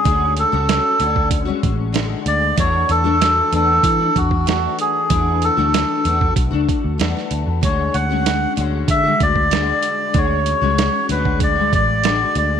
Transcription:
<<
  \new Staff \with { instrumentName = "Melodica" } { \time 4/4 \key d \lydian \tempo 4 = 95 gis'8 a'4. r4. d''8 | cis''8 a'4 a'4 fis'8 fis'8 gis'8~ | gis'8 a'4. r2 | cis''8 fis''4 r8 e''8 d''4. |
cis''4. b'8 d''8 d''4 d''8 | }
  \new Staff \with { instrumentName = "Steel-string acoustic guitar" } { \time 4/4 \key d \lydian <d gis cis' fis'>8. <cis' fis'>8. <d cis' fis'>8. <gis cis' fis'>8. <d gis fis'>4 | <e a d' fis'>8. <e a d' fis'>8. <e a d' fis'>8. <a d' fis'>8. <e a d' fis'>4 | <e a d' fis'>8. <e a d' fis'>8. <e a d' fis'>8. <a d' fis'>8. <e a d' fis'>4 | <d gis cis' fis'>8. <d gis cis' fis'>8. <d gis cis' fis'>8. <gis fis'>8. <d gis fis'>4 |
<d gis cis' fis'>8. <gis cis' fis'>8. <d gis cis' fis'>8. <gis fis'>8. <d gis fis'>4 | }
  \new Staff \with { instrumentName = "Picked electric bass" } { \clef bass \time 4/4 \key d \lydian d,8. cis,8 r16 d,4 a,,4 d,8 | e,8 e,4 e,8 e8 e,4 r8 | e,8. d,8 r16 e,8 b,,16 cis,16 r16 d,16 e,16 r16 d,16 e,16 | d,8 d,4 d,8 d8 d,4 r8 |
d,8. cis,8 r16 d,4 a,,4 d,8 | }
  \new DrumStaff \with { instrumentName = "Drums" } \drummode { \time 4/4 <hh bd>8 hh8 <hh sn>8 hh16 bd16 <hh bd>8 <hh bd>8 <hh sn>8 hh8 | <hh bd>8 hh8 <hh sn>8 hh8 <hh bd>8 <hh bd>16 bd16 <hh sn>8 hh8 | <hh bd>8 hh8 <hh sn>8 hh16 bd16 <hh bd>8 <hh bd>8 <hh sn>16 sn16 hh8 | <hh bd>8 hh8 <hh sn>8 hh8 <hh bd>8 <hh bd>16 bd16 <hh sn>8 hh8 |
<hh bd>8 hh8 <hh sn>8 hh16 bd16 <hh bd>8 <hh bd>8 <hh sn>8 hh8 | }
>>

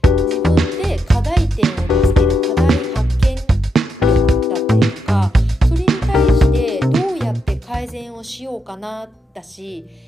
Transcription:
<<
  \new Staff \with { instrumentName = "Tine electric piano" } { \time 4/4 \key e \minor \tempo 4 = 113 <d' fis' g' b'>4. r2 <d' fis' g' b'>8 | <d' fis' g' b'>4. r2 <c' e' g' b'>8~ | <c' e' g' b'>4 r2 r8 <d' ees' g' bes'>8~ | <d' ees' g' bes'>4 r2 r8 <d' ees' g' bes'>8 | }
  \new Staff \with { instrumentName = "FM bass" } { \clef bass \time 4/4 \key e \minor e,,8 r16 e,8 r16 e,,8 g,,8 g,,8 r16 e,,16 e,,16 fis,,16 | e,,8 r16 e,8 r16 b,,8 e,,8 g,,8 r8 a,,8~ | a,,8 r16 a,8 r16 g,8 a,,8 b,,8 r16 b,,16 c,16 bes,,16 | c,8 r16 c8 r16 bes,8 c,16 r16 d,16 ees,16 r16 d,16 c,16 bes,,16 | }
  \new DrumStaff \with { instrumentName = "Drums" } \drummode { \time 4/4 <hh bd>16 hh16 hh16 hh16 sn16 hh16 hh16 hh16 <hh bd>16 hh16 <hh bd>16 hh16 sn16 hh16 hho16 <hh bd>16 | <hh bd>16 hh16 hh16 hh16 sn16 hh16 hh16 hh16 <hh bd>16 hh16 <hh bd>16 hh16 sn16 hh16 hho16 <hh bd>16 | <hh bd>16 hh16 hh16 hh16 sn16 hh16 hh16 hh16 <hh bd>16 hh16 <hh bd>16 hh16 sn16 hh16 hho16 <hh bd>16 | <hh bd>16 hh16 hh16 hh16 sn16 hh16 hh16 hh16 <hh bd>16 hh16 <hh bd>16 hh16 tommh8 toml16 tomfh16 | }
>>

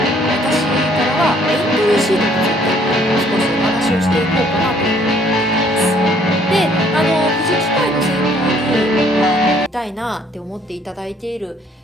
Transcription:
\new Staff \with { instrumentName = "Overdriven electric guitar" } { \clef bass \time 4/4 \key fis \minor \tempo 4 = 124 <gis, dis gis b dis'>8 <gis, dis gis b dis'>8 <gis, dis gis b dis'>8 <gis, dis gis b dis'>8 <gis, dis gis b dis'>8 <gis, dis gis b dis'>8 <gis, dis gis b dis'>8 <gis, dis gis b dis'>8 | <fis, cis fis a cis'>8 <fis, cis fis a cis'>8 <fis, cis fis a cis'>8 <fis, cis fis a cis'>8 <fis, cis fis a cis'>8 <fis, cis fis a cis'>8 <fis, cis fis a cis'>8 <fis, cis fis a cis'>8 | fis,8 e8 cis'8 e8 a8 cis'8 a'8 cis'8 | fis,8 e8 cis'8 e8 a8 cis'8 a'8 cis'8 |
d8 fis8 d'8 fis8 a8 d'8 fis'8 d'8 | }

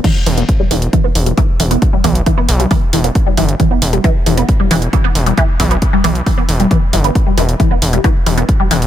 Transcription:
<<
  \new Staff \with { instrumentName = "Synth arpeggio sound" } { \clef bass \time 4/4 \key e \minor \tempo 4 = 135 e16 r16 e16 b16 r16 g16 e16 r16 e16 b16 r16 g16 e16 r16 e16 b16 | r16 g16 e16 r16 e16 b16 r16 g16 e16 r16 e16 b16 r16 g16 e16 r16 | e16 b16 r16 g16 e16 r16 e16 b16 r16 g16 e16 r16 e16 b16 r16 g16 | e16 r16 e16 b16 r16 g16 e16 r16 e16 b16 r16 g16 e16 r16 e16 b16 |
r16 g16 e16 r16 e16 b16 r16 g16 e16 r16 e16 b16 r16 g16 e16 r16 | }
  \new Staff \with { instrumentName = "Analog synth bass" } { \clef bass \time 4/4 \key e \minor r8 e,,8 r8 e,,8 r8 e,,8 r8 e,,8 | r8 b,,8 r8 b,,8 r8 e,,8 r8 g,,8 | r8 e,,8 r8 e,,8 r8 e,,8 r8 e,,8 | r8 b,,8 r8 b,,8 r8 e,,8 r8 g,,8 |
r8 e,,8 r8 e,,8 r8 e,,8 r8 e,,8 | }
  \new DrumStaff \with { instrumentName = "Drums" } \drummode { \time 4/4 <cymc hh bd>8 hho16 hh16 <hh bd>8 hho16 hh16 <hh bd>8 hho16 hh16 <hh bd>8 hho16 hh16 | <hh bd>8 <hho bd>16 hh16 <hh bd>8 hho16 hh16 <hho bd>8 hho16 hh16 <hh bd>8 hho16 hh16 | <hh bd>8 hho16 hh16 <hh bd>8 hho16 hh16 <hh bd>8 hho16 hh16 <hh bd>8 hho16 hh16 | <hh bd>8 <hho bd>16 hh16 <hh bd>8 hho16 hh16 <hho bd>8 hho16 hh16 <hh bd>8 hho16 hh16 |
<hh bd>8 hho16 hh16 <hh bd>8 hho16 hh16 <hh bd>8 hho16 hh16 <hh bd>8 hho16 hh16 | }
>>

